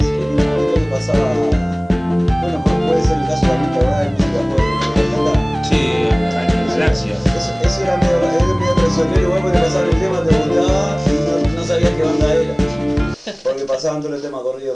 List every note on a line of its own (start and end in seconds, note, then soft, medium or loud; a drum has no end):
0.00 0.63 D2 medium
0.00 0.36 D3 medium
0.00 0.18 A4 medium
0.00 1.50 D5 medium
0.00 1.51 F5 medium
0.00 kick loud
0.00 snare soft
0.19 0.40 C5 medium
0.19 snare soft
0.38 0.56 D3 medium
0.38 0.57 A3 medium
0.38 0.57 D4 loud
0.38 0.56 F4 loud
0.38 0.57 D5 medium
0.38 kick medium
0.38 snare loud
0.38 hi-hat pedal medium
0.55 0.76 D4 medium
0.55 0.76 F4 medium
0.55 0.77 C5 medium
0.55 snare soft
0.66 snare soft
0.76 1.39 A1 medium
0.76 1.49 A2 medium
0.76 1.50 A4 medium
0.76 kick loud
0.76 snare soft
0.94 snare soft
1.14 1.33 D3 medium
1.14 1.33 A3 medium
1.14 1.34 D4 medium
1.14 1.32 F4 loud
1.14 kick medium
1.14 snare loud
1.14 hi-hat pedal medium
1.33 1.53 D4 soft
1.33 1.52 F4 medium
1.33 snare soft
1.42 snare soft
1.52 1.84 F2 medium
1.52 2.26 F2 medium
1.52 3.04 C5 medium
1.52 3.05 F5 medium
1.52 kick loud
1.52 snare soft
1.71 snare soft
1.90 2.23 F2 medium
1.90 2.09 F3 loud
1.90 2.09 A3 loud
1.90 2.10 C4 loud
1.90 2.09 F4 loud
1.90 kick medium
1.90 snare loud
1.90 hi-hat pedal medium
2.09 2.29 C4 medium
2.09 2.28 F4 medium
2.09 snare soft
2.18 snare soft
2.28 2.61 E2 medium
2.28 3.02 C3 medium
2.28 2.44 G5 medium
2.28 kick loud
2.28 snare soft
2.42 2.56 F5 medium
2.47 snare soft
2.55 2.67 G5 medium
2.66 2.99 D2 medium
2.66 3.04 F3 medium
2.66 3.04 A3 medium
2.66 3.04 C4 medium
2.66 3.05 F4 medium
2.66 2.79 G5 medium
2.66 kick medium
2.66 snare loud
2.66 hi-hat pedal medium
2.80 2.94 F5 medium
2.86 snare soft
2.92 3.05 G5 medium
2.92 snare soft
3.04 3.67 C2 medium
3.04 3.78 C3 medium
3.04 3.18 G5 medium
3.04 kick loud
3.04 snare soft
3.19 3.31 G5 medium
3.24 snare soft
3.31 3.44 G5 medium
3.43 3.62 E3 loud
3.43 3.62 G3 medium
3.43 3.63 C4 loud
3.43 3.62 E4 loud
3.43 4.58 C5 medium
3.43 3.66 F5 medium
3.43 3.56 G5 medium
3.43 kick medium
3.43 snare loud
3.43 hi-hat pedal medium
3.57 3.69 G5 medium
3.62 3.82 C4 soft
3.62 3.81 E4 medium
3.62 4.58 E5 medium
3.62 snare soft
3.69 3.82 G5 medium
3.69 snare soft
3.81 4.14 A#1 medium
3.81 4.55 G2 medium
3.81 4.19 G5 loud
3.81 kick loud
3.81 snare soft
4.01 snare soft
4.20 4.52 C2 medium
4.20 4.38 E3 medium
4.20 4.39 G3 medium
4.20 4.39 C4 medium
4.20 4.38 E4 medium
4.20 kick medium
4.20 snare loud
4.20 hi-hat pedal medium
4.39 4.59 C4 medium
4.39 4.58 E4 medium
4.39 snare soft
4.49 snare soft
4.58 4.89 D2 medium
4.58 4.95 D3 medium
4.58 6.10 D3 medium
4.58 6.10 D4 medium
4.58 7.61 F4 medium
4.58 7.61 A4 medium
4.58 4.84 C5 medium
4.58 4.80 E5 medium
4.58 4.95 C6 loud
4.58 kick loud
4.58 snare soft
4.78 6.10 F5 medium
4.78 snare soft
4.84 6.10 D5 medium
4.96 5.29 C2 medium
4.96 5.14 D3 medium
4.96 5.15 A3 loud
4.96 5.15 D4 loud
4.96 5.14 F4 loud
4.96 5.15 A5 medium
4.96 kick medium
4.96 snare loud
4.96 hi-hat pedal medium
5.16 5.35 D4 medium
5.16 5.34 F4 medium
5.16 5.35 C6 medium
5.16 snare soft
5.25 snare soft
5.34 5.67 D2 medium
5.34 6.07 A2 medium
5.34 5.56 A5 medium
5.34 kick loud
5.34 snare soft
5.53 5.74 G5 loud
5.53 snare soft
5.72 6.05 E2 medium
5.72 6.09 D3 medium
5.72 6.10 A3 medium
5.72 6.10 D4 medium
5.72 6.10 F4 loud
5.72 5.91 F5 medium
5.72 kick medium
5.72 snare loud
5.72 hi-hat pedal medium
5.91 6.13 G5 medium
5.91 snare soft
6.02 snare soft
6.09 6.73 F2 medium
6.09 6.84 F2 medium
6.09 7.62 F3 medium
6.09 7.61 C5 medium
6.09 6.38 D5 medium
6.09 6.86 F5 loud
6.09 kick loud
6.09 snare soft
6.13 7.63 F5 medium
6.30 snare soft
6.38 7.63 C5 medium
6.49 6.68 F3 medium
6.49 6.68 A3 loud
6.49 6.69 C4 medium
6.49 6.67 F4 loud
6.49 kick loud
6.49 snare loud
6.49 hi-hat pedal medium
6.68 6.88 C4 medium
6.68 6.87 F4 medium
6.68 snare soft
6.78 snare soft
6.87 7.50 C2 medium
6.87 7.24 A2 medium
6.87 kick loud
6.87 snare soft
7.07 snare soft
7.26 7.62 A#2 medium
7.26 7.66 F5 medium
7.26 kick loud
7.26 snare loud
7.26 hi-hat pedal medium
7.45 snare soft
7.55 snare soft
7.64 8.26 C2 medium
7.64 8.36 C3 medium
7.64 9.15 C3 medium
7.64 9.15 C4 medium
7.64 9.15 E4 medium
7.64 9.15 G4 medium
7.64 9.15 C5 medium
7.64 7.82 D5 medium
7.64 7.86 F5 medium
7.64 kick loud
7.64 snare soft
7.83 9.16 E5 medium
7.83 8.04 G5 medium
7.83 snare soft
8.02 8.20 E3 loud
8.02 8.20 G3 medium
8.02 8.20 C4 loud
8.02 8.20 E4 medium
8.02 8.23 D5 medium
8.02 kick medium
8.02 snare loud
8.02 hi-hat pedal medium
8.21 8.40 C4 medium
8.21 8.39 E4 medium
8.21 8.42 G5 loud
8.21 snare soft
8.31 snare soft
8.39 8.72 A#1 medium
8.39 9.13 G2 medium
8.39 8.59 C6 loud
8.39 kick loud
8.39 snare soft
8.58 8.78 C6 loud
8.58 snare soft
8.77 9.10 C2 medium
8.77 8.96 E3 medium
8.77 8.97 G3 loud
8.77 8.97 C4 medium
8.77 8.95 E4 loud
8.77 kick medium
8.77 snare loud
8.77 hi-hat pedal medium
8.97 9.16 C4 medium
8.97 9.15 E4 medium
8.97 snare soft
9.07 snare soft
9.14 9.78 D2 medium
9.14 9.52 D3 medium
9.14 10.67 D3 medium
9.14 10.67 D4 medium
9.14 10.67 F4 medium
9.14 10.67 A4 medium
9.14 10.68 D5 medium
9.14 kick loud
9.14 snare soft
9.19 9.39 E5 medium
9.36 10.68 F5 medium
9.36 snare soft
9.53 9.90 D3 medium
9.53 9.90 A3 loud
9.53 9.90 D4 loud
9.53 9.91 F4 loud
9.53 9.71 F5 loud
9.53 kick loud
9.53 snare loud
9.53 hi-hat pedal medium
9.72 9.92 C5 medium
9.72 snare soft
9.84 snare soft
9.90 10.55 A1 medium
9.90 10.64 A2 medium
9.90 10.11 A4 medium
9.90 kick loud
9.90 snare soft
10.10 10.28 C5 medium
10.10 snare soft
10.28 10.49 D3 medium
10.28 10.49 A3 medium
10.28 10.48 F5 medium
10.28 kick medium
10.28 snare loud
10.28 hi-hat pedal medium
10.32 10.50 D4 medium
10.32 10.49 F4 medium
10.48 10.69 D4 medium
10.48 10.68 F4 medium
10.48 11.08 C5 medium
10.48 snare soft
10.60 snare soft
10.68 11.31 D2 medium
10.68 11.07 D3 medium
10.68 13.14 D5 medium
10.68 13.14 F5 medium
10.68 kick loud
10.68 snare soft
10.88 snare soft
11.06 11.26 D3 medium
11.06 11.26 A3 medium
11.06 11.26 D4 medium
11.06 11.24 F4 medium
11.06 11.46 D5 loud
11.06 kick medium
11.06 snare loud
11.06 hi-hat pedal medium
11.26 11.45 D4 soft
11.26 11.44 F4 medium
11.26 snare soft
11.35 snare soft
11.44 12.07 A1 medium
11.44 12.18 A2 medium
11.44 12.02 A4 medium
11.44 kick loud
11.44 snare soft
11.64 snare soft
11.83 12.01 D3 medium
11.83 12.02 A3 medium
11.83 12.02 D4 medium
11.83 12.00 F4 medium
11.83 kick medium
11.83 snare loud
11.83 hi-hat pedal medium
12.02 12.21 D4 soft
12.02 12.20 F4 medium
12.02 13.13 A4 medium
12.02 snare soft
12.12 snare soft
12.21 12.52 D2 medium
12.21 12.58 D3 medium
12.21 kick loud
12.21 snare soft
12.40 snare soft
12.59 12.92 C2 medium
12.59 12.78 D3 medium
12.59 12.78 A3 medium
12.59 12.79 D4 medium
12.59 12.77 F4 medium
12.59 kick medium
12.59 snare loud
12.59 hi-hat pedal medium
12.78 12.98 D4 medium
12.78 12.97 F4 medium
12.78 snare soft
12.88 snare soft
12.97 13.14 D2 medium
12.97 13.14 A2 medium
12.97 13.14 F4 medium
12.97 kick loud
12.97 snare soft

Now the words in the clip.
Sí. Tenía un momento que pasaba. Bueno, pu- puede ser el caso también, ¿te acordás de música joven de Río de la Plata? Sí, en, la, en Eso- Galaxia. Eso, eso era, medio, ra- era medio traicionero, igual porque te pasaban el tema, te gustaba y no, no sabías qué banda era. Porque pasaban todo el tema corrido.